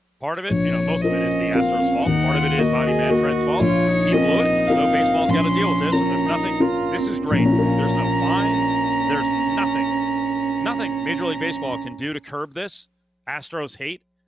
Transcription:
0.49 A#1 C#5
1.01 C#4 F4 A#4 C5 D#5
1.52 C4 F4 A#4 F5
1.80 C#4
2.06 D#2 D#4 F#5
2.33 F4
2.58 A#3 F#4 A#4 D#5
2.86 G#4
3.09 A#3 F#4 A#4
3.60 A#1 F4 C#5
3.89 D#4
4.12 C4 C#4 F4 A#4 D#5
4.39 D#4
4.67 C4 F4 A#4 F5
5.28 A#1 C#4 C6
5.93 C#4 F4 A#4 A#5
6.26 D#4
6.60 C#4 F4 A#4
6.98 C4
7.31 A#1 C#4 A#5
7.38 A#2
7.45 C#4
7.52 F4
7.59 A#4
7.66 F5

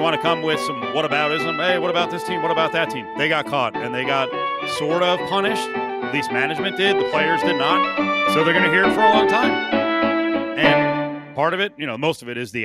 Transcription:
Already playing: G4 G5
0.11 A4 A5
0.24 B2 G4 B4 B5
0.53 B2 G4 C#5 C#6
0.81 B2 G4 D5 D6
1.10 B2 G4 E5 E6
1.39 B2 G4
1.68 B2 G4 G5
1.83 B4 B5
1.98 A2 F#4 A4 A5
2.27 A2 F#4
2.57 A2 F#4
2.85 A2 E4
3.15 A2 E4
3.45 A2 E4
3.74 D3 F#4 A4 A5
4.03 D3 F#4 B4 B5
4.32 D3 F#4 C#5 C#6
4.60 D3 F#4 D5 D6
4.76 B4 B5
4.89 D3 F#4 C#5 C#6
5.04 A4 A5
5.18 D3 F#4 B4 B5
5.32 G4 G5
5.45 B2 G4 A4 A5
5.74 B2 G4
5.88 G4 G5
6.02 B2 F#4 G4 F#5
6.16 A4 A5
6.30 B2 G4 G5
6.57 B2 F#4 G4 F#5
6.85 B2 G4 G5
6.98 B4 B5
7.13 G2 D4 A4 A5
7.42 G2 D4 B4 B5
7.69 G2 D4 C#5 C#6
7.83 E5 E6
7.97 G2 D4 D5 D6
8.26 G2 D4
8.41 A#4 A#5
8.54 G2 D4 A#4 A#5
8.83 A2 D4 F#4 F#5
8.99 A4 A5
9.12 A2 D4 G4 G5
9.28 A4 A5
9.42 A2 D4 F#4 F#5
9.71 A2 C#4 E4 E5
10.02 A2 C#4
10.33 A2 C#4
10.63 D3 D4 D5

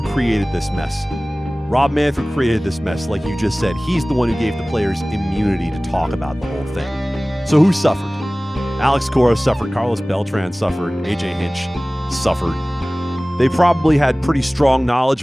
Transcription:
Already playing: A#3 G4
0.04 G1 G2 D3 G3 A#3 D4 G4 C5 F5
0.40 G2 D3 G5
0.74 G2 D3 G3 A#3 D4 G4
1.10 D2 G2 D3 G3 A#3 D4 G4
1.46 G2 D3
1.81 G2 D3 G3 A#3 D4 G4
2.17 D#2 D#3 G3 A#3 D#4 G4 D#5
2.52 D#3 A#3
2.87 D#3 G3 A#3 D#4 G4
3.23 A#1 D#3 G3 A#3 D#4 G4 A#5
3.58 D#3 A#3 C6
3.94 D#3 A#3 D#4 G4 A#5
4.29 D#2 D#3 G3 A#3 D#4 G4 D5
4.34 F5
4.66 D#3 A#3
4.70 G5
5.01 D#3 G3 A#3 D#4 G4
5.36 A#1 D#3 G3 A#3 D#4 G4
5.72 D#3 A#3
6.06 D#3 A#3 D#4 G4
6.41 C2 C3 D#3 G3 C4 D4 G4
6.78 C3 D#3 D5 G5
7.13 C3 D#3 G3 C4 D4 G4 D5 G5
7.48 G2 C3 D#3 G3 C4 D4 G4 F5 A#5
7.84 C3 D#3 F5
7.88 A#5
8.20 C3 D#3 G3 C4 D4 G4 G5 C6
8.55 C2 C3 D#3 G3 C4 D4 G4 D5 G5 C6
8.91 C3 D#3 C6
9.26 C3 D#3 G3 C4 D4 G4
9.62 G2 C3 D#3 G3 C4 D4 G4
9.97 C3 D#3
10.33 C3 D#3 G3 C4 D4 G4
10.67 F2 C3 F3 A3 C4 F4 A4 C5
11.04 F2 C3 D5 G5
11.39 F2 C3 F3 C4 F4 A4 D5 G5
11.74 C2 F2 C3 F3 C4 F4 A4 G5 C6
12.11 F2 C3 G5 C6
12.45 F2 C3 C4 F4 A4 G5 C6
12.81 F2 C3 F3 C4 F4 A4 G5 C6
13.18 F2 C3 C6
13.52 F2 C3 F3 C4 F4 A4
13.88 C2 F2 C3 F3 C4 F4 A4
14.23 F2 C3
14.58 F2 C3 C4 F4 A4

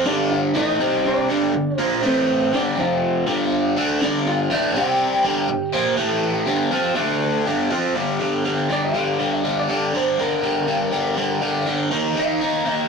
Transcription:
0.05 G2 D3 G3 D4 D5
0.31 F4 F5
0.54 A2 E3 A3 D#4 D#5
0.80 C3 G3 C4
1.06 D4 D5
1.29 G2 D3 G3
1.54 G2 D3
1.78 A#2 F3 A#3 C5
2.02 A2 E3 A3 C4
2.07 C5
2.53 G2 D3 G3 D4 D5
2.77 F2 C3 F3 F4 F5
3.27 G2 D3 G3
3.77 D3 A3 D4
4.01 G2 D3 G3 D4 D5
4.27 F4 F5
4.50 A2 E3 A3 D4 D5
4.75 C3 G3 C4 G4 G5
5.24 G2 D3 G3
5.48 G2 D3
5.73 A#2 F3 A#3
5.97 A2 E3 A3
6.46 G2 D3 G3
6.71 F3 C4 F4
6.95 D3 A3 D4
7.46 G2 D3 G3
7.70 F3 C4 F4
7.95 G2 D3 G3
8.20 G2 D3 G3
8.45 G2 D3 G3
8.69 G2 D3 G3 D5
8.85 F5
8.94 G2 D3 G3
9.18 G2 D3 G3
9.39 D#5
9.44 G2 D3 G3
9.60 D5
9.69 G2 D3 G3 D5
9.93 G2 D3 G3 C5
10.18 G2 D3 G3 A#4
10.42 G2 D3 G3
10.67 G2 D3 G3
10.92 G2 D3 G3
11.16 G2 D3 G3
11.41 G2 D3 G3
11.66 G2 D3 G3
11.91 D#3 A#3 D#4
12.16 D#3 A#3 D#4
12.20 F5
12.41 D#3 A#3 D#4
12.65 D#3 A#3 D#4
12.72 D#5

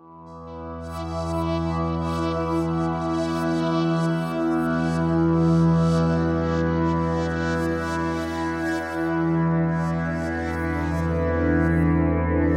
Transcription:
Already playing: E2 E3 E4 E5
0.75 G4
2.27 D5
8.17 E3
8.39 D4
9.26 C5
9.59 A4

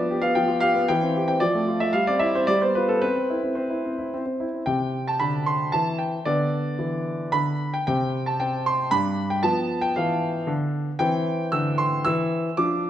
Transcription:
Already playing: F3 B3 D5
0.11 G4
0.21 B3 F5
0.35 F3 G5
0.48 F4
0.60 G4 F5
0.75 B3
0.88 E3 G5
1.02 C4
1.16 G4
1.28 C4 G5
1.40 F3 D5
1.54 A3
1.68 F4
1.80 A3 E5
1.93 G3 F5
2.07 C4 D5
2.19 E4 E5
2.35 C4 C5
2.47 G3 D5
2.62 B3 C5
2.75 F4 B4
2.89 B3 A4
3.01 C4 B4
3.16 C4
3.30 E4
3.43 C4
3.55 C4 C5
3.70 E4
3.85 C4
3.98 E4
4.14 C4
4.26 C4
4.40 E4
4.54 C4
4.66 C3 C4 G5
5.08 A5
5.20 D3 B5
5.46 C6
5.72 E3 A5
5.98 G5
6.25 D3 B3 D5
6.79 E3
7.32 D3 B5
7.74 G5
7.87 C3 C4 G5
8.26 A5
8.40 C4 G5
8.66 C6
8.91 G2 D4 B5
9.30 G5
9.43 F3 B3 A5
9.81 G5
9.96 E3 F5
10.47 D3
10.99 E3 C4 G5
11.52 D3 E6
11.78 C6
12.05 E3 E6
12.57 F3 D4 D6

